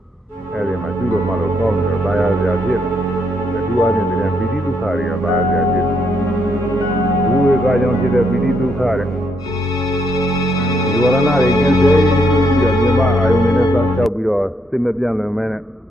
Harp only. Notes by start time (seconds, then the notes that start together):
1.10 B4 B5
3.77 A5
5.28 F#5
6.81 F#5
7.94 B4
10.58 B3 B4
12.10 C#5